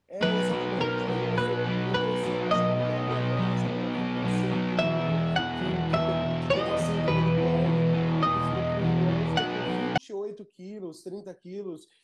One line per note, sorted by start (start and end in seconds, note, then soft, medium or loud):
0.21 0.77 B2 medium
0.21 0.52 F#3 medium
0.21 0.50 B3 medium
0.21 0.81 B4 medium
0.50 0.79 F#3 medium
0.50 0.80 B3 medium
0.78 1.35 B2 medium
0.78 1.09 F#3 medium
0.78 1.06 B3 medium
0.78 1.37 A#4 medium
1.07 1.36 F#3 medium
1.07 1.38 B3 medium
1.36 1.93 B2 medium
1.36 1.67 F#3 medium
1.36 1.65 B3 medium
1.36 1.93 B4 medium
1.65 1.94 F#3 medium
1.65 1.96 B3 medium
1.94 2.51 B2 medium
1.94 2.25 F#3 medium
1.94 2.23 B3 medium
1.94 2.51 B4 medium
2.23 2.52 F#3 medium
2.23 2.54 B3 medium
2.51 3.07 B2 medium
2.51 2.82 F#3 medium
2.51 2.80 B3 medium
2.51 4.48 D#5 medium
2.80 3.08 F#3 medium
2.80 3.11 B3 medium
3.08 3.65 B2 medium
3.08 3.38 F#3 medium
3.08 3.36 B3 medium
3.37 3.66 F#3 medium
3.37 3.68 B3 medium
3.66 4.21 B2 medium
3.66 3.96 F#3 medium
3.66 3.94 B3 medium
3.95 4.23 F#3 medium
3.95 4.25 B3 medium
4.23 4.79 B2 medium
4.23 4.53 F#3 medium
4.23 4.51 B3 medium
4.52 4.80 F#3 medium
4.52 8.02 B3 medium
4.79 5.36 E2 medium
4.79 5.08 B2 medium
4.79 5.36 E5 medium
4.83 5.07 E3 medium
5.08 5.36 B2 medium
5.08 5.38 E3 medium
5.36 5.94 E2 medium
5.36 5.67 B2 medium
5.36 5.65 E3 medium
5.36 5.93 F#5 medium
5.65 5.94 B2 medium
5.65 5.95 E3 medium
5.94 6.50 E2 medium
5.94 6.24 B2 medium
5.94 6.21 E3 medium
5.94 6.50 E5 medium
6.23 6.51 B2 medium
6.23 6.52 E3 medium
6.50 7.07 E2 medium
6.50 6.81 B2 medium
6.50 6.78 E3 medium
6.50 7.10 D#5 medium
6.79 7.08 B2 medium
6.79 7.09 E3 medium
7.08 7.64 E2 medium
7.08 7.38 B2 medium
7.08 7.36 E3 medium
7.08 8.27 B4 medium
7.37 7.66 B2 medium
7.37 7.67 E3 medium
7.65 8.22 E2 medium
7.65 7.95 B2 medium
7.65 7.93 E3 medium
7.94 8.23 B2 medium
7.94 8.24 E3 medium
8.23 8.79 E2 medium
8.23 8.53 B2 medium
8.23 8.51 E3 medium
8.23 8.77 D#5 medium
8.52 8.81 B2 medium
8.52 8.82 E3 medium
8.81 9.36 E2 medium
8.81 9.10 B2 medium
8.81 9.08 E3 medium
9.09 9.36 B2 soft
9.09 9.36 E3 medium
9.37 9.94 B2 medium
9.37 9.68 F#3 medium
9.37 9.66 B3 medium
9.37 9.95 F#5 medium
9.66 9.96 F#3 medium
9.66 9.97 B3 medium
9.94 9.98 B2 medium